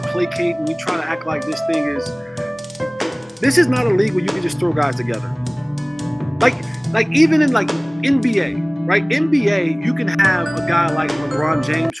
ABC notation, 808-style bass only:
X:1
M:4/4
L:1/16
Q:1/4=141
K:Bphr
V:1 name="808-style bass" clef=bass
E,,,3 E,,,8- E,,, E,,,4- | E,,, E,,2 E,,,3 E,,,4 E,,,3 E,,,2 D,,, | B,,,3 B,,,4 C,,4- C,, B,,,4- | B,,, D, B,,, B,,,4- B,,, F, B,,, F,,3 B,,,3 |
E,,,3 E,,,8- E,,, E,,,3 E,, | z16 | B,,,3 B,,,4 C,,4- C,, B,,,4 |]